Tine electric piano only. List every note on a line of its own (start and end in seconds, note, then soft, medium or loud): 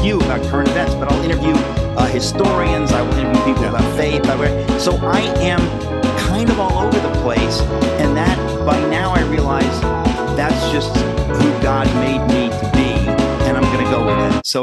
0.00 0.11 C4 medium
0.00 0.11 D#4 medium
0.00 0.11 G#4 medium
0.00 0.11 C5 medium
0.20 0.44 C#4 medium
0.20 0.45 E4 medium
0.20 0.45 G#4 medium
0.20 0.45 C#5 medium
0.52 0.70 C#4 medium
0.52 0.69 E4 medium
0.52 0.70 G#4 medium
0.52 0.70 C#5 medium
0.75 1.00 C#4 medium
0.75 1.01 E4 medium
0.75 1.01 G#4 medium
0.75 1.01 C#5 medium
1.10 1.34 C#4 medium
1.10 1.34 E4 medium
1.10 1.35 G#4 medium
1.10 1.35 C5 medium
1.43 1.60 C#4 medium
1.43 1.55 E4 medium
1.43 1.55 G#4 medium
1.43 1.55 C#5 medium
1.56 1.77 G#4 medium
1.56 1.76 E5 medium
1.78 2.20 E4 soft
1.78 2.20 C#5 medium
2.01 2.24 C4 medium
2.01 2.24 D#4 medium
2.01 2.24 G#4 medium
2.01 2.25 C5 medium
2.34 2.50 C4 medium
2.34 2.50 D#4 medium
2.34 2.50 G#4 medium
2.34 2.50 D#5 medium
2.57 2.80 C4 medium
2.57 2.80 D#4 medium
2.57 2.81 G#4 medium
2.57 2.81 C5 medium
2.90 3.14 C4 medium
2.90 3.14 D#4 medium
2.90 3.14 G#4 medium
2.90 3.14 D#5 medium
3.23 3.39 C4 medium
3.23 3.39 D#4 medium
3.23 3.40 G#4 medium
3.23 3.40 D#5 loud
3.35 3.76 C6 medium
3.45 3.69 C4 medium
3.45 3.70 D#4 medium
3.45 3.70 G#4 medium
3.45 3.69 C5 medium
3.79 4.03 C#4 medium
3.79 4.03 F#4 medium
3.79 4.04 A4 medium
3.79 4.04 C#5 medium
4.12 4.28 C#4 medium
4.12 4.29 F#4 medium
4.12 4.29 A4 medium
4.12 4.29 C5 medium
4.35 4.59 C#4 medium
4.35 4.59 F#4 medium
4.35 4.59 A4 medium
4.35 4.59 C#5 medium
4.69 4.93 C#4 medium
4.69 4.93 F#4 medium
4.69 4.93 A4 medium
4.69 4.93 C#5 medium
5.02 5.18 C#4 medium
5.02 5.18 F#4 medium
5.02 5.18 A4 medium
5.02 5.19 C#5 medium
5.24 5.49 C#4 medium
5.24 5.49 F#4 medium
5.24 5.49 A4 medium
5.24 5.49 C#5 medium
5.58 5.82 C4 medium
5.58 5.82 D#4 medium
5.58 5.82 G#4 medium
5.58 5.83 C5 medium
5.91 6.07 C4 medium
5.91 6.07 D#4 medium
5.91 6.08 G#4 medium
5.91 6.08 C5 medium
6.13 6.38 C4 medium
6.13 6.38 D#4 medium
6.13 6.38 G#4 medium
6.13 6.38 C5 medium
6.46 6.71 D4 medium
6.46 6.72 E4 medium
6.46 6.71 G#4 medium
6.46 6.72 B4 medium
6.69 6.80 G#5 medium
6.80 6.97 D4 medium
6.80 6.97 E4 medium
6.80 6.97 G#4 medium
6.80 6.97 B4 medium
6.80 6.91 F#5 medium
6.93 7.34 E5 medium
7.03 7.27 D4 medium
7.03 7.28 E4 medium
7.03 7.28 G#4 medium
7.03 7.28 B4 medium
7.36 7.61 E4 medium
7.36 7.61 F#4 medium
7.36 7.61 A4 medium
7.36 7.61 C#5 medium
7.69 7.94 E4 medium
7.69 7.95 F#4 medium
7.69 7.95 A4 medium
7.69 7.95 C#5 medium
8.04 8.28 E4 medium
8.04 8.29 F#4 medium
8.04 8.29 A4 medium
8.04 8.29 B4 medium
8.37 8.70 E4 medium
8.37 8.70 F#4 medium
8.37 8.70 A4 medium
8.37 8.70 C#5 medium
8.82 9.07 E4 medium
8.82 9.07 F#4 medium
8.82 9.07 A4 medium
8.82 9.07 C#5 medium
9.16 9.41 E4 medium
9.16 9.41 F#4 medium
9.16 9.41 A4 medium
9.16 9.41 B4 medium
9.50 9.74 E4 medium
9.50 9.74 F#4 medium
9.50 9.74 A4 medium
9.50 9.75 B4 medium
9.83 10.08 E4 medium
9.83 10.07 F#4 medium
9.83 10.08 A4 medium
9.83 10.08 B4 medium
9.83 9.94 A5 medium
9.94 10.05 G#5 medium
10.05 10.47 F#5 medium
10.17 10.50 E4 medium
10.17 10.50 F#4 medium
10.17 10.50 A4 medium
10.17 10.50 B4 medium
10.51 10.92 E5 medium
10.61 10.86 E4 medium
10.61 10.87 F#4 medium
10.61 10.87 A4 medium
10.61 10.87 B4 medium
10.95 11.20 D4 medium
10.95 11.20 F#4 medium
10.95 11.20 A4 medium
10.95 11.20 C#5 medium
11.29 11.53 D4 medium
11.29 11.54 F#4 medium
11.29 11.54 A4 medium
11.29 11.54 B4 medium
11.62 11.87 D4 medium
11.62 11.87 F#4 medium
11.62 11.87 A4 medium
11.62 11.87 C#5 loud
11.94 12.28 D4 medium
11.94 12.28 F#4 medium
11.94 12.28 A4 medium
11.94 12.29 E5 medium
12.29 12.51 E4 medium
12.29 12.50 C#5 medium
12.51 12.94 A4 medium
12.51 12.94 F#5 medium
12.73 12.98 C#4 medium
12.73 12.98 E4 medium
12.73 12.98 G#4 medium
12.73 12.98 C#5 loud
13.07 13.31 C#4 medium
13.07 13.32 E4 medium
13.07 13.32 G#4 medium
13.07 13.32 E5 loud
13.39 13.62 C#4 medium
13.39 13.63 E4 medium
13.39 13.63 G#4 medium
13.39 13.63 C#5 medium
13.73 14.06 C4 medium
13.73 14.06 D#4 medium
13.73 14.07 G#4 medium
13.73 14.07 C5 medium
14.17 14.42 C4 medium
14.17 14.43 D#4 medium
14.17 14.43 G#4 medium
14.17 14.43 D#5 loud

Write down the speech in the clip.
you about current events, but I'll interview uh, historians. I will interview people Yeah. about faith. I, so I am kind of all over the place. And that by now I realize that's just who God made me to be. And I'm going to go with it. So